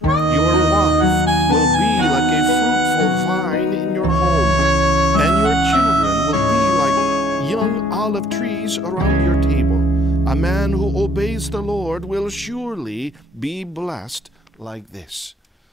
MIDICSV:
0, 0, Header, 1, 5, 480
1, 0, Start_track
1, 0, Key_signature, 4, "minor"
1, 0, Tempo, 967742
1, 20, Time_signature, 4, 2, 24, 8
1, 981, Tempo, 1010101
1, 1461, Tempo, 1052632
1, 1941, Tempo, 1109057
1, 2421, Tempo, 1183432
1, 2901, Tempo, 1279318
1, 3381, Tempo, 1395349
1, 3861, Tempo, 1442308
1, 5762, End_track
2, 0, Start_track
2, 0, Title_t, "Harmonica"
2, 0, Program_c, 0, 22
2, 41, Note_on_c, 0, 75, 83
2, 506, Note_on_c, 0, 78, 97
2, 513, Note_off_c, 0, 75, 0
2, 621, Note_off_c, 0, 78, 0
2, 629, Note_on_c, 0, 80, 91
2, 751, Note_on_c, 0, 81, 95
2, 759, Note_off_c, 0, 80, 0
2, 871, Note_on_c, 0, 80, 85
2, 878, Note_off_c, 0, 81, 0
2, 1002, Note_on_c, 0, 78, 94
2, 1009, Note_off_c, 0, 80, 0
2, 1708, Note_off_c, 0, 78, 0
2, 1962, Note_on_c, 0, 73, 87
2, 2430, Note_on_c, 0, 76, 85
2, 2436, Note_off_c, 0, 73, 0
2, 2550, Note_on_c, 0, 78, 94
2, 2556, Note_off_c, 0, 76, 0
2, 2665, Note_on_c, 0, 76, 93
2, 2671, Note_off_c, 0, 78, 0
2, 2778, Note_on_c, 0, 75, 82
2, 2784, Note_off_c, 0, 76, 0
2, 2898, Note_off_c, 0, 75, 0
2, 2901, Note_on_c, 0, 73, 81
2, 3366, Note_off_c, 0, 73, 0
2, 5762, End_track
3, 0, Start_track
3, 0, Title_t, "Harp"
3, 0, Program_c, 1, 46
3, 0, Note_on_c, 1, 61, 61
3, 0, Note_on_c, 1, 68, 66
3, 22, Note_on_c, 1, 51, 73
3, 260, Note_on_c, 1, 59, 55
3, 263, Note_on_c, 1, 63, 56
3, 268, Note_on_c, 1, 66, 63
3, 497, Note_off_c, 1, 63, 0
3, 499, Note_on_c, 1, 63, 58
3, 513, Note_off_c, 1, 61, 0
3, 677, Note_off_c, 1, 68, 0
3, 737, Note_off_c, 1, 59, 0
3, 739, Note_on_c, 1, 59, 61
3, 979, Note_off_c, 1, 59, 0
3, 981, Note_on_c, 1, 59, 66
3, 983, Note_off_c, 1, 63, 0
3, 985, Note_on_c, 1, 63, 63
3, 986, Note_off_c, 1, 66, 0
3, 988, Note_on_c, 1, 66, 68
3, 1462, Note_off_c, 1, 66, 0
3, 1464, Note_on_c, 1, 66, 57
3, 1697, Note_off_c, 1, 59, 0
3, 1699, Note_on_c, 1, 59, 57
3, 1897, Note_off_c, 1, 51, 0
3, 1938, Note_on_c, 1, 52, 74
3, 2173, Note_on_c, 1, 56, 53
3, 2177, Note_on_c, 1, 61, 57
3, 2179, Note_on_c, 1, 68, 62
3, 2222, Note_off_c, 1, 63, 0
3, 2417, Note_off_c, 1, 61, 0
3, 2419, Note_on_c, 1, 61, 54
3, 2535, Note_off_c, 1, 66, 0
3, 2648, Note_off_c, 1, 56, 0
3, 2653, Note_on_c, 1, 56, 51
3, 2891, Note_off_c, 1, 56, 0
3, 2896, Note_on_c, 1, 56, 57
3, 2898, Note_off_c, 1, 61, 0
3, 2900, Note_on_c, 1, 61, 62
3, 2901, Note_off_c, 1, 68, 0
3, 2903, Note_on_c, 1, 68, 63
3, 3007, Note_off_c, 1, 59, 0
3, 3379, Note_off_c, 1, 68, 0
3, 3381, Note_on_c, 1, 68, 57
3, 3491, Note_off_c, 1, 52, 0
3, 3614, Note_off_c, 1, 56, 0
3, 3618, Note_on_c, 1, 56, 59
3, 3847, Note_on_c, 1, 52, 67
3, 3859, Note_off_c, 1, 56, 0
3, 3863, Note_on_c, 1, 56, 74
3, 3876, Note_off_c, 1, 61, 0
3, 3877, Note_on_c, 1, 61, 78
3, 3887, Note_off_c, 1, 68, 0
3, 3889, Note_on_c, 1, 68, 78
3, 5175, Note_off_c, 1, 68, 0
3, 5516, Note_off_c, 1, 61, 0
3, 5762, Note_off_c, 1, 52, 0
3, 5762, Note_off_c, 1, 56, 0
3, 5762, End_track
4, 0, Start_track
4, 0, Title_t, "Steel-string acoustic guitar"
4, 0, Program_c, 2, 25
4, 20, Note_on_c, 2, 51, 66
4, 265, Note_on_c, 2, 63, 60
4, 502, Note_on_c, 2, 54, 63
4, 744, Note_on_c, 2, 59, 59
4, 973, Note_off_c, 2, 51, 0
4, 979, Note_on_c, 2, 51, 68
4, 980, Note_off_c, 2, 63, 0
4, 986, Note_on_c, 2, 63, 63
4, 1222, Note_on_c, 2, 71, 61
4, 1456, Note_off_c, 2, 54, 0
4, 1462, Note_on_c, 2, 54, 60
4, 1700, Note_off_c, 2, 63, 0
4, 1706, Note_on_c, 2, 63, 55
4, 1911, Note_off_c, 2, 51, 0
4, 1913, Note_off_c, 2, 71, 0
4, 1941, Note_off_c, 2, 54, 0
4, 1943, Note_on_c, 2, 49, 62
4, 1944, Note_off_c, 2, 59, 0
4, 1945, Note_off_c, 2, 63, 0
4, 2183, Note_on_c, 2, 64, 58
4, 2417, Note_on_c, 2, 56, 66
4, 2664, Note_on_c, 2, 61, 56
4, 2900, Note_off_c, 2, 64, 0
4, 2902, Note_off_c, 2, 49, 0
4, 2903, Note_on_c, 2, 44, 59
4, 2906, Note_on_c, 2, 64, 64
4, 3140, Note_on_c, 2, 68, 55
4, 3375, Note_off_c, 2, 56, 0
4, 3380, Note_on_c, 2, 56, 58
4, 3618, Note_off_c, 2, 64, 0
4, 3623, Note_on_c, 2, 64, 48
4, 3830, Note_off_c, 2, 56, 0
4, 3834, Note_off_c, 2, 61, 0
4, 3834, Note_off_c, 2, 64, 0
4, 3858, Note_on_c, 2, 49, 61
4, 3862, Note_off_c, 2, 44, 0
4, 3874, Note_on_c, 2, 56, 48
4, 3892, Note_on_c, 2, 61, 50
4, 3908, Note_on_c, 2, 64, 50
4, 3920, Note_off_c, 2, 68, 0
4, 3924, Note_on_c, 2, 68, 48
4, 5023, Note_off_c, 2, 49, 0
4, 5039, Note_off_c, 2, 56, 0
4, 5057, Note_off_c, 2, 61, 0
4, 5072, Note_off_c, 2, 64, 0
4, 5088, Note_off_c, 2, 68, 0
4, 5762, End_track
5, 0, Start_track
5, 0, Title_t, "Upright bass"
5, 0, Program_c, 3, 32
5, 18, Note_on_c, 3, 39, 82
5, 1921, Note_off_c, 3, 39, 0
5, 1941, Note_on_c, 3, 37, 77
5, 3847, Note_off_c, 3, 37, 0
5, 3861, Note_on_c, 3, 37, 88
5, 4993, Note_off_c, 3, 37, 0
5, 5762, End_track
0, 0, End_of_file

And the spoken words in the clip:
Your wife will be like a fruitful vine in your home and your children will be like young olive trees around your table. A man who obeys the Lord will surely be blessed like this.